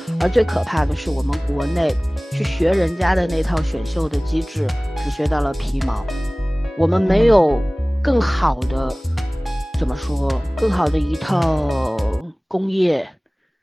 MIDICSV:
0, 0, Header, 1, 5, 480
1, 0, Start_track
1, 0, Tempo, 560748
1, 1621, Time_signature, 4, 2, 24, 8
1, 10449, End_track
2, 0, Start_track
2, 0, Title_t, "Grand piano"
2, 0, Program_c, 0, 0
2, 173, Note_on_c, 0, 78, 106
2, 400, Note_off_c, 0, 78, 0
2, 413, Note_on_c, 0, 80, 106
2, 1131, Note_on_c, 0, 76, 91
2, 1159, Note_off_c, 0, 80, 0
2, 1370, Note_on_c, 0, 75, 103
2, 1384, Note_off_c, 0, 76, 0
2, 1851, Note_on_c, 0, 73, 89
2, 1870, Note_off_c, 0, 75, 0
2, 2088, Note_on_c, 0, 76, 94
2, 2104, Note_off_c, 0, 73, 0
2, 2318, Note_off_c, 0, 76, 0
2, 2328, Note_on_c, 0, 75, 91
2, 2567, Note_on_c, 0, 73, 80
2, 2582, Note_off_c, 0, 75, 0
2, 3260, Note_off_c, 0, 73, 0
2, 4011, Note_on_c, 0, 78, 103
2, 4249, Note_on_c, 0, 80, 124
2, 4264, Note_off_c, 0, 78, 0
2, 4969, Note_on_c, 0, 76, 93
2, 4997, Note_off_c, 0, 80, 0
2, 5208, Note_on_c, 0, 75, 102
2, 5223, Note_off_c, 0, 76, 0
2, 5688, Note_on_c, 0, 73, 93
2, 5709, Note_off_c, 0, 75, 0
2, 5928, Note_on_c, 0, 76, 94
2, 5942, Note_off_c, 0, 73, 0
2, 6167, Note_on_c, 0, 75, 90
2, 6182, Note_off_c, 0, 76, 0
2, 6407, Note_on_c, 0, 73, 80
2, 6422, Note_off_c, 0, 75, 0
2, 7100, Note_off_c, 0, 73, 0
2, 7852, Note_on_c, 0, 78, 101
2, 7907, Note_off_c, 0, 78, 0
2, 8093, Note_on_c, 0, 80, 117
2, 8813, Note_on_c, 0, 76, 90
2, 8839, Note_off_c, 0, 80, 0
2, 9052, Note_on_c, 0, 75, 102
2, 9065, Note_off_c, 0, 76, 0
2, 9531, Note_on_c, 0, 73, 88
2, 9551, Note_off_c, 0, 75, 0
2, 9771, Note_on_c, 0, 76, 93
2, 9783, Note_off_c, 0, 73, 0
2, 10008, Note_on_c, 0, 75, 91
2, 10024, Note_off_c, 0, 76, 0
2, 10252, Note_on_c, 0, 73, 83
2, 10262, Note_off_c, 0, 75, 0
2, 10449, Note_off_c, 0, 73, 0
2, 10449, End_track
3, 0, Start_track
3, 0, Title_t, "Synth keys"
3, 0, Program_c, 1, 88
3, 177, Note_on_c, 1, 61, 85
3, 178, Note_on_c, 1, 64, 78
3, 180, Note_on_c, 1, 68, 78
3, 182, Note_on_c, 1, 71, 95
3, 455, Note_off_c, 1, 61, 0
3, 456, Note_off_c, 1, 64, 0
3, 457, Note_off_c, 1, 68, 0
3, 458, Note_off_c, 1, 71, 0
3, 659, Note_on_c, 1, 61, 79
3, 659, Note_on_c, 1, 64, 73
3, 660, Note_on_c, 1, 68, 69
3, 663, Note_on_c, 1, 71, 86
3, 936, Note_off_c, 1, 61, 0
3, 937, Note_off_c, 1, 64, 0
3, 937, Note_off_c, 1, 68, 0
3, 938, Note_off_c, 1, 71, 0
3, 1139, Note_on_c, 1, 61, 85
3, 1142, Note_on_c, 1, 64, 75
3, 1142, Note_on_c, 1, 68, 75
3, 1145, Note_on_c, 1, 71, 89
3, 1373, Note_off_c, 1, 61, 0
3, 1374, Note_off_c, 1, 64, 0
3, 1376, Note_off_c, 1, 68, 0
3, 1377, Note_off_c, 1, 71, 0
3, 1383, Note_on_c, 1, 61, 82
3, 1384, Note_on_c, 1, 64, 75
3, 1386, Note_on_c, 1, 68, 75
3, 1387, Note_on_c, 1, 71, 91
3, 1958, Note_off_c, 1, 61, 0
3, 1959, Note_off_c, 1, 64, 0
3, 1960, Note_off_c, 1, 68, 0
3, 1960, Note_off_c, 1, 71, 0
3, 2100, Note_on_c, 1, 61, 86
3, 2102, Note_on_c, 1, 64, 78
3, 2103, Note_on_c, 1, 68, 78
3, 2104, Note_on_c, 1, 70, 92
3, 2377, Note_off_c, 1, 61, 0
3, 2378, Note_off_c, 1, 64, 0
3, 2379, Note_off_c, 1, 68, 0
3, 2379, Note_off_c, 1, 70, 0
3, 2581, Note_on_c, 1, 61, 80
3, 2582, Note_on_c, 1, 64, 75
3, 2584, Note_on_c, 1, 68, 68
3, 2585, Note_on_c, 1, 70, 83
3, 2858, Note_off_c, 1, 61, 0
3, 2858, Note_off_c, 1, 64, 0
3, 2859, Note_off_c, 1, 68, 0
3, 2859, Note_off_c, 1, 70, 0
3, 3061, Note_on_c, 1, 61, 85
3, 3063, Note_on_c, 1, 64, 78
3, 3064, Note_on_c, 1, 68, 76
3, 3065, Note_on_c, 1, 71, 90
3, 3338, Note_off_c, 1, 61, 0
3, 3338, Note_off_c, 1, 64, 0
3, 3339, Note_off_c, 1, 68, 0
3, 3340, Note_off_c, 1, 71, 0
3, 3541, Note_on_c, 1, 63, 97
3, 3542, Note_on_c, 1, 66, 86
3, 3543, Note_on_c, 1, 68, 86
3, 3545, Note_on_c, 1, 71, 104
3, 3818, Note_off_c, 1, 63, 0
3, 3818, Note_off_c, 1, 66, 0
3, 3819, Note_off_c, 1, 68, 0
3, 3820, Note_off_c, 1, 71, 0
3, 4019, Note_on_c, 1, 63, 88
3, 4020, Note_on_c, 1, 66, 81
3, 4023, Note_on_c, 1, 68, 76
3, 4024, Note_on_c, 1, 71, 95
3, 4297, Note_off_c, 1, 63, 0
3, 4297, Note_off_c, 1, 66, 0
3, 4298, Note_off_c, 1, 68, 0
3, 4299, Note_off_c, 1, 71, 0
3, 4499, Note_on_c, 1, 63, 76
3, 4500, Note_on_c, 1, 66, 68
3, 4502, Note_on_c, 1, 68, 71
3, 4505, Note_on_c, 1, 71, 87
3, 4777, Note_off_c, 1, 63, 0
3, 4777, Note_off_c, 1, 66, 0
3, 4778, Note_off_c, 1, 68, 0
3, 4779, Note_off_c, 1, 71, 0
3, 4978, Note_on_c, 1, 63, 82
3, 4980, Note_on_c, 1, 66, 80
3, 4981, Note_on_c, 1, 68, 74
3, 4982, Note_on_c, 1, 71, 93
3, 5213, Note_off_c, 1, 66, 0
3, 5214, Note_off_c, 1, 71, 0
3, 5220, Note_off_c, 1, 63, 0
3, 5221, Note_off_c, 1, 68, 0
3, 5221, Note_on_c, 1, 61, 80
3, 5222, Note_on_c, 1, 64, 74
3, 5223, Note_on_c, 1, 66, 76
3, 5225, Note_on_c, 1, 71, 93
3, 5797, Note_off_c, 1, 61, 0
3, 5798, Note_off_c, 1, 64, 0
3, 5798, Note_off_c, 1, 66, 0
3, 5799, Note_off_c, 1, 71, 0
3, 5938, Note_on_c, 1, 61, 85
3, 5940, Note_on_c, 1, 64, 80
3, 5941, Note_on_c, 1, 66, 79
3, 5943, Note_on_c, 1, 71, 93
3, 6216, Note_off_c, 1, 61, 0
3, 6217, Note_off_c, 1, 64, 0
3, 6218, Note_off_c, 1, 66, 0
3, 6219, Note_off_c, 1, 71, 0
3, 6419, Note_on_c, 1, 61, 74
3, 6420, Note_on_c, 1, 64, 70
3, 6421, Note_on_c, 1, 66, 73
3, 6423, Note_on_c, 1, 71, 87
3, 6697, Note_off_c, 1, 61, 0
3, 6697, Note_off_c, 1, 64, 0
3, 6698, Note_off_c, 1, 66, 0
3, 6699, Note_off_c, 1, 71, 0
3, 6899, Note_on_c, 1, 61, 81
3, 6900, Note_on_c, 1, 64, 72
3, 6901, Note_on_c, 1, 66, 73
3, 6903, Note_on_c, 1, 71, 89
3, 7176, Note_off_c, 1, 61, 0
3, 7177, Note_off_c, 1, 64, 0
3, 7178, Note_off_c, 1, 66, 0
3, 7179, Note_off_c, 1, 71, 0
3, 7376, Note_on_c, 1, 61, 93
3, 7378, Note_on_c, 1, 64, 84
3, 7379, Note_on_c, 1, 68, 85
3, 7379, Note_on_c, 1, 71, 102
3, 7655, Note_off_c, 1, 61, 0
3, 7656, Note_off_c, 1, 64, 0
3, 7656, Note_off_c, 1, 68, 0
3, 7657, Note_off_c, 1, 71, 0
3, 7859, Note_on_c, 1, 61, 84
3, 7860, Note_on_c, 1, 64, 77
3, 7861, Note_on_c, 1, 68, 75
3, 7862, Note_on_c, 1, 71, 92
3, 8137, Note_off_c, 1, 61, 0
3, 8137, Note_off_c, 1, 64, 0
3, 8138, Note_off_c, 1, 68, 0
3, 8138, Note_off_c, 1, 71, 0
3, 8339, Note_on_c, 1, 61, 76
3, 8341, Note_on_c, 1, 64, 74
3, 8341, Note_on_c, 1, 68, 74
3, 8344, Note_on_c, 1, 71, 86
3, 8617, Note_off_c, 1, 61, 0
3, 8617, Note_off_c, 1, 64, 0
3, 8618, Note_off_c, 1, 68, 0
3, 8619, Note_off_c, 1, 71, 0
3, 8818, Note_on_c, 1, 61, 84
3, 8820, Note_on_c, 1, 64, 75
3, 8821, Note_on_c, 1, 68, 73
3, 8823, Note_on_c, 1, 71, 93
3, 9047, Note_off_c, 1, 61, 0
3, 9048, Note_off_c, 1, 64, 0
3, 9049, Note_off_c, 1, 68, 0
3, 9051, Note_off_c, 1, 71, 0
3, 9058, Note_on_c, 1, 61, 82
3, 9058, Note_on_c, 1, 64, 76
3, 9060, Note_on_c, 1, 68, 74
3, 9061, Note_on_c, 1, 71, 93
3, 9636, Note_off_c, 1, 61, 0
3, 9636, Note_off_c, 1, 64, 0
3, 9637, Note_off_c, 1, 68, 0
3, 9637, Note_off_c, 1, 71, 0
3, 9778, Note_on_c, 1, 61, 88
3, 9779, Note_on_c, 1, 64, 78
3, 9782, Note_on_c, 1, 68, 82
3, 9782, Note_on_c, 1, 71, 95
3, 10056, Note_off_c, 1, 61, 0
3, 10057, Note_off_c, 1, 64, 0
3, 10058, Note_off_c, 1, 68, 0
3, 10058, Note_off_c, 1, 71, 0
3, 10259, Note_on_c, 1, 61, 77
3, 10260, Note_on_c, 1, 64, 71
3, 10261, Note_on_c, 1, 68, 73
3, 10263, Note_on_c, 1, 71, 88
3, 10449, Note_off_c, 1, 61, 0
3, 10449, Note_off_c, 1, 64, 0
3, 10449, Note_off_c, 1, 68, 0
3, 10449, Note_off_c, 1, 71, 0
3, 10449, End_track
4, 0, Start_track
4, 0, Title_t, "Sub bass"
4, 0, Program_c, 2, 38
4, 63, Note_on_c, 2, 52, 96
4, 226, Note_off_c, 2, 52, 0
4, 301, Note_on_c, 2, 40, 103
4, 547, Note_off_c, 2, 40, 0
4, 661, Note_on_c, 2, 40, 102
4, 825, Note_off_c, 2, 40, 0
4, 902, Note_on_c, 2, 35, 95
4, 1383, Note_on_c, 2, 37, 94
4, 1396, Note_off_c, 2, 35, 0
4, 1546, Note_off_c, 2, 37, 0
4, 1622, Note_on_c, 2, 37, 112
4, 1867, Note_off_c, 2, 37, 0
4, 1983, Note_on_c, 2, 49, 96
4, 2146, Note_off_c, 2, 49, 0
4, 2223, Note_on_c, 2, 37, 102
4, 2468, Note_off_c, 2, 37, 0
4, 2580, Note_on_c, 2, 37, 103
4, 2745, Note_off_c, 2, 37, 0
4, 2823, Note_on_c, 2, 32, 96
4, 3303, Note_on_c, 2, 34, 94
4, 3316, Note_off_c, 2, 32, 0
4, 3466, Note_off_c, 2, 34, 0
4, 3542, Note_on_c, 2, 32, 106
4, 3787, Note_off_c, 2, 32, 0
4, 3901, Note_on_c, 2, 44, 103
4, 4065, Note_off_c, 2, 44, 0
4, 4141, Note_on_c, 2, 32, 99
4, 4387, Note_off_c, 2, 32, 0
4, 4500, Note_on_c, 2, 32, 102
4, 4664, Note_off_c, 2, 32, 0
4, 4742, Note_on_c, 2, 29, 98
4, 5222, Note_on_c, 2, 30, 94
4, 5235, Note_off_c, 2, 29, 0
4, 5386, Note_off_c, 2, 30, 0
4, 5461, Note_on_c, 2, 30, 107
4, 5707, Note_off_c, 2, 30, 0
4, 5820, Note_on_c, 2, 42, 98
4, 5984, Note_off_c, 2, 42, 0
4, 6061, Note_on_c, 2, 30, 102
4, 6306, Note_off_c, 2, 30, 0
4, 6421, Note_on_c, 2, 30, 105
4, 6585, Note_off_c, 2, 30, 0
4, 6661, Note_on_c, 2, 37, 93
4, 7141, Note_on_c, 2, 30, 94
4, 7154, Note_off_c, 2, 37, 0
4, 7305, Note_off_c, 2, 30, 0
4, 7380, Note_on_c, 2, 28, 104
4, 7626, Note_off_c, 2, 28, 0
4, 7739, Note_on_c, 2, 40, 100
4, 7904, Note_off_c, 2, 40, 0
4, 7981, Note_on_c, 2, 28, 100
4, 8226, Note_off_c, 2, 28, 0
4, 8339, Note_on_c, 2, 28, 96
4, 8504, Note_off_c, 2, 28, 0
4, 8580, Note_on_c, 2, 36, 96
4, 9060, Note_on_c, 2, 37, 93
4, 9072, Note_off_c, 2, 36, 0
4, 9224, Note_off_c, 2, 37, 0
4, 9301, Note_on_c, 2, 37, 108
4, 9547, Note_off_c, 2, 37, 0
4, 9662, Note_on_c, 2, 49, 98
4, 9825, Note_off_c, 2, 49, 0
4, 9901, Note_on_c, 2, 37, 98
4, 10147, Note_off_c, 2, 37, 0
4, 10261, Note_on_c, 2, 37, 99
4, 10425, Note_off_c, 2, 37, 0
4, 10449, End_track
5, 0, Start_track
5, 0, Title_t, "Drums"
5, 63, Note_on_c, 9, 82, 82
5, 149, Note_off_c, 9, 82, 0
5, 181, Note_on_c, 9, 36, 121
5, 181, Note_on_c, 9, 39, 109
5, 183, Note_on_c, 9, 42, 81
5, 183, Note_on_c, 9, 82, 81
5, 267, Note_off_c, 9, 36, 0
5, 267, Note_off_c, 9, 39, 0
5, 269, Note_off_c, 9, 42, 0
5, 269, Note_off_c, 9, 82, 0
5, 302, Note_on_c, 9, 82, 62
5, 388, Note_off_c, 9, 82, 0
5, 420, Note_on_c, 9, 46, 83
5, 420, Note_on_c, 9, 82, 58
5, 506, Note_off_c, 9, 46, 0
5, 506, Note_off_c, 9, 82, 0
5, 540, Note_on_c, 9, 82, 67
5, 626, Note_off_c, 9, 82, 0
5, 661, Note_on_c, 9, 36, 117
5, 662, Note_on_c, 9, 42, 81
5, 662, Note_on_c, 9, 82, 81
5, 747, Note_off_c, 9, 36, 0
5, 747, Note_off_c, 9, 42, 0
5, 747, Note_off_c, 9, 82, 0
5, 783, Note_on_c, 9, 82, 56
5, 868, Note_off_c, 9, 82, 0
5, 904, Note_on_c, 9, 46, 83
5, 904, Note_on_c, 9, 82, 57
5, 990, Note_off_c, 9, 46, 0
5, 990, Note_off_c, 9, 82, 0
5, 1021, Note_on_c, 9, 82, 81
5, 1106, Note_off_c, 9, 82, 0
5, 1142, Note_on_c, 9, 42, 62
5, 1142, Note_on_c, 9, 82, 62
5, 1143, Note_on_c, 9, 36, 123
5, 1143, Note_on_c, 9, 39, 111
5, 1227, Note_off_c, 9, 42, 0
5, 1227, Note_off_c, 9, 82, 0
5, 1228, Note_off_c, 9, 36, 0
5, 1229, Note_off_c, 9, 39, 0
5, 1263, Note_on_c, 9, 82, 52
5, 1348, Note_off_c, 9, 82, 0
5, 1383, Note_on_c, 9, 46, 71
5, 1383, Note_on_c, 9, 82, 52
5, 1468, Note_off_c, 9, 46, 0
5, 1468, Note_off_c, 9, 82, 0
5, 1505, Note_on_c, 9, 82, 75
5, 1590, Note_off_c, 9, 82, 0
5, 1622, Note_on_c, 9, 36, 110
5, 1622, Note_on_c, 9, 42, 88
5, 1622, Note_on_c, 9, 82, 90
5, 1707, Note_off_c, 9, 36, 0
5, 1708, Note_off_c, 9, 42, 0
5, 1708, Note_off_c, 9, 82, 0
5, 1742, Note_on_c, 9, 82, 48
5, 1828, Note_off_c, 9, 82, 0
5, 1860, Note_on_c, 9, 46, 72
5, 1860, Note_on_c, 9, 82, 56
5, 1946, Note_off_c, 9, 46, 0
5, 1946, Note_off_c, 9, 82, 0
5, 1982, Note_on_c, 9, 82, 83
5, 2067, Note_off_c, 9, 82, 0
5, 2099, Note_on_c, 9, 39, 113
5, 2101, Note_on_c, 9, 36, 116
5, 2101, Note_on_c, 9, 42, 85
5, 2101, Note_on_c, 9, 82, 81
5, 2185, Note_off_c, 9, 39, 0
5, 2187, Note_off_c, 9, 36, 0
5, 2187, Note_off_c, 9, 42, 0
5, 2187, Note_off_c, 9, 82, 0
5, 2221, Note_on_c, 9, 82, 64
5, 2307, Note_off_c, 9, 82, 0
5, 2340, Note_on_c, 9, 46, 81
5, 2340, Note_on_c, 9, 82, 58
5, 2426, Note_off_c, 9, 46, 0
5, 2426, Note_off_c, 9, 82, 0
5, 2461, Note_on_c, 9, 82, 72
5, 2546, Note_off_c, 9, 82, 0
5, 2580, Note_on_c, 9, 36, 114
5, 2580, Note_on_c, 9, 42, 82
5, 2580, Note_on_c, 9, 82, 86
5, 2665, Note_off_c, 9, 42, 0
5, 2665, Note_off_c, 9, 82, 0
5, 2666, Note_off_c, 9, 36, 0
5, 2701, Note_on_c, 9, 82, 57
5, 2786, Note_off_c, 9, 82, 0
5, 2821, Note_on_c, 9, 46, 86
5, 2821, Note_on_c, 9, 82, 60
5, 2907, Note_off_c, 9, 46, 0
5, 2907, Note_off_c, 9, 82, 0
5, 2939, Note_on_c, 9, 82, 83
5, 3024, Note_off_c, 9, 82, 0
5, 3059, Note_on_c, 9, 42, 63
5, 3059, Note_on_c, 9, 82, 61
5, 3060, Note_on_c, 9, 39, 114
5, 3061, Note_on_c, 9, 36, 123
5, 3144, Note_off_c, 9, 42, 0
5, 3144, Note_off_c, 9, 82, 0
5, 3146, Note_off_c, 9, 39, 0
5, 3147, Note_off_c, 9, 36, 0
5, 3179, Note_on_c, 9, 82, 53
5, 3265, Note_off_c, 9, 82, 0
5, 3300, Note_on_c, 9, 46, 72
5, 3300, Note_on_c, 9, 82, 52
5, 3386, Note_off_c, 9, 46, 0
5, 3386, Note_off_c, 9, 82, 0
5, 3423, Note_on_c, 9, 82, 73
5, 3509, Note_off_c, 9, 82, 0
5, 3541, Note_on_c, 9, 36, 111
5, 3541, Note_on_c, 9, 42, 92
5, 3541, Note_on_c, 9, 82, 89
5, 3626, Note_off_c, 9, 42, 0
5, 3626, Note_off_c, 9, 82, 0
5, 3627, Note_off_c, 9, 36, 0
5, 3662, Note_on_c, 9, 82, 49
5, 3748, Note_off_c, 9, 82, 0
5, 3780, Note_on_c, 9, 46, 79
5, 3780, Note_on_c, 9, 82, 53
5, 3865, Note_off_c, 9, 46, 0
5, 3865, Note_off_c, 9, 82, 0
5, 3900, Note_on_c, 9, 82, 82
5, 3986, Note_off_c, 9, 82, 0
5, 4019, Note_on_c, 9, 39, 112
5, 4020, Note_on_c, 9, 36, 122
5, 4021, Note_on_c, 9, 42, 81
5, 4021, Note_on_c, 9, 82, 85
5, 4105, Note_off_c, 9, 39, 0
5, 4106, Note_off_c, 9, 36, 0
5, 4107, Note_off_c, 9, 42, 0
5, 4107, Note_off_c, 9, 82, 0
5, 4142, Note_on_c, 9, 82, 63
5, 4227, Note_off_c, 9, 82, 0
5, 4260, Note_on_c, 9, 46, 83
5, 4260, Note_on_c, 9, 82, 58
5, 4345, Note_off_c, 9, 46, 0
5, 4345, Note_off_c, 9, 82, 0
5, 4379, Note_on_c, 9, 82, 67
5, 4465, Note_off_c, 9, 82, 0
5, 4500, Note_on_c, 9, 36, 114
5, 4500, Note_on_c, 9, 42, 82
5, 4500, Note_on_c, 9, 82, 84
5, 4586, Note_off_c, 9, 36, 0
5, 4586, Note_off_c, 9, 42, 0
5, 4586, Note_off_c, 9, 82, 0
5, 4622, Note_on_c, 9, 82, 54
5, 4708, Note_off_c, 9, 82, 0
5, 4742, Note_on_c, 9, 46, 82
5, 4742, Note_on_c, 9, 82, 61
5, 4828, Note_off_c, 9, 46, 0
5, 4828, Note_off_c, 9, 82, 0
5, 4860, Note_on_c, 9, 82, 82
5, 4945, Note_off_c, 9, 82, 0
5, 4979, Note_on_c, 9, 42, 64
5, 4979, Note_on_c, 9, 82, 60
5, 4981, Note_on_c, 9, 39, 114
5, 4982, Note_on_c, 9, 36, 119
5, 5065, Note_off_c, 9, 42, 0
5, 5065, Note_off_c, 9, 82, 0
5, 5066, Note_off_c, 9, 39, 0
5, 5067, Note_off_c, 9, 36, 0
5, 5102, Note_on_c, 9, 82, 51
5, 5188, Note_off_c, 9, 82, 0
5, 5221, Note_on_c, 9, 46, 72
5, 5221, Note_on_c, 9, 82, 53
5, 5306, Note_off_c, 9, 46, 0
5, 5306, Note_off_c, 9, 82, 0
5, 5344, Note_on_c, 9, 82, 74
5, 5430, Note_off_c, 9, 82, 0
5, 7380, Note_on_c, 9, 42, 91
5, 7380, Note_on_c, 9, 82, 88
5, 7381, Note_on_c, 9, 36, 114
5, 7466, Note_off_c, 9, 36, 0
5, 7466, Note_off_c, 9, 42, 0
5, 7466, Note_off_c, 9, 82, 0
5, 7501, Note_on_c, 9, 82, 46
5, 7587, Note_off_c, 9, 82, 0
5, 7618, Note_on_c, 9, 46, 77
5, 7618, Note_on_c, 9, 82, 56
5, 7704, Note_off_c, 9, 46, 0
5, 7704, Note_off_c, 9, 82, 0
5, 7741, Note_on_c, 9, 82, 85
5, 7827, Note_off_c, 9, 82, 0
5, 7859, Note_on_c, 9, 39, 112
5, 7860, Note_on_c, 9, 36, 116
5, 7861, Note_on_c, 9, 42, 78
5, 7861, Note_on_c, 9, 82, 83
5, 7944, Note_off_c, 9, 39, 0
5, 7946, Note_off_c, 9, 36, 0
5, 7946, Note_off_c, 9, 42, 0
5, 7946, Note_off_c, 9, 82, 0
5, 7980, Note_on_c, 9, 82, 64
5, 8066, Note_off_c, 9, 82, 0
5, 8099, Note_on_c, 9, 46, 83
5, 8099, Note_on_c, 9, 82, 58
5, 8185, Note_off_c, 9, 46, 0
5, 8185, Note_off_c, 9, 82, 0
5, 8219, Note_on_c, 9, 82, 70
5, 8305, Note_off_c, 9, 82, 0
5, 8339, Note_on_c, 9, 42, 86
5, 8339, Note_on_c, 9, 82, 81
5, 8340, Note_on_c, 9, 36, 110
5, 8425, Note_off_c, 9, 42, 0
5, 8425, Note_off_c, 9, 82, 0
5, 8426, Note_off_c, 9, 36, 0
5, 8462, Note_on_c, 9, 82, 55
5, 8547, Note_off_c, 9, 82, 0
5, 8581, Note_on_c, 9, 46, 82
5, 8581, Note_on_c, 9, 82, 56
5, 8667, Note_off_c, 9, 46, 0
5, 8667, Note_off_c, 9, 82, 0
5, 8699, Note_on_c, 9, 82, 84
5, 8784, Note_off_c, 9, 82, 0
5, 8819, Note_on_c, 9, 42, 64
5, 8819, Note_on_c, 9, 82, 60
5, 8820, Note_on_c, 9, 39, 107
5, 8822, Note_on_c, 9, 36, 124
5, 8904, Note_off_c, 9, 42, 0
5, 8904, Note_off_c, 9, 82, 0
5, 8906, Note_off_c, 9, 39, 0
5, 8907, Note_off_c, 9, 36, 0
5, 8941, Note_on_c, 9, 82, 53
5, 9027, Note_off_c, 9, 82, 0
5, 9061, Note_on_c, 9, 46, 73
5, 9061, Note_on_c, 9, 82, 51
5, 9146, Note_off_c, 9, 46, 0
5, 9146, Note_off_c, 9, 82, 0
5, 9183, Note_on_c, 9, 82, 74
5, 9268, Note_off_c, 9, 82, 0
5, 9301, Note_on_c, 9, 36, 113
5, 9301, Note_on_c, 9, 42, 90
5, 9301, Note_on_c, 9, 82, 90
5, 9386, Note_off_c, 9, 42, 0
5, 9386, Note_off_c, 9, 82, 0
5, 9387, Note_off_c, 9, 36, 0
5, 9422, Note_on_c, 9, 82, 48
5, 9508, Note_off_c, 9, 82, 0
5, 9540, Note_on_c, 9, 46, 74
5, 9540, Note_on_c, 9, 82, 54
5, 9626, Note_off_c, 9, 46, 0
5, 9626, Note_off_c, 9, 82, 0
5, 9662, Note_on_c, 9, 82, 82
5, 9747, Note_off_c, 9, 82, 0
5, 9779, Note_on_c, 9, 39, 114
5, 9781, Note_on_c, 9, 36, 114
5, 9781, Note_on_c, 9, 42, 82
5, 9781, Note_on_c, 9, 82, 82
5, 9865, Note_off_c, 9, 39, 0
5, 9867, Note_off_c, 9, 36, 0
5, 9867, Note_off_c, 9, 42, 0
5, 9867, Note_off_c, 9, 82, 0
5, 9901, Note_on_c, 9, 82, 67
5, 9987, Note_off_c, 9, 82, 0
5, 10021, Note_on_c, 9, 46, 79
5, 10021, Note_on_c, 9, 82, 58
5, 10107, Note_off_c, 9, 46, 0
5, 10107, Note_off_c, 9, 82, 0
5, 10142, Note_on_c, 9, 82, 67
5, 10228, Note_off_c, 9, 82, 0
5, 10262, Note_on_c, 9, 36, 110
5, 10263, Note_on_c, 9, 42, 83
5, 10263, Note_on_c, 9, 82, 85
5, 10347, Note_off_c, 9, 36, 0
5, 10348, Note_off_c, 9, 42, 0
5, 10348, Note_off_c, 9, 82, 0
5, 10384, Note_on_c, 9, 82, 54
5, 10449, Note_off_c, 9, 82, 0
5, 10449, End_track
0, 0, End_of_file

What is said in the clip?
而最可怕的是，我们国内去学人家的那套选秀的机制，只学到了皮毛，我们没有更好的，怎么说？更好的一套工业。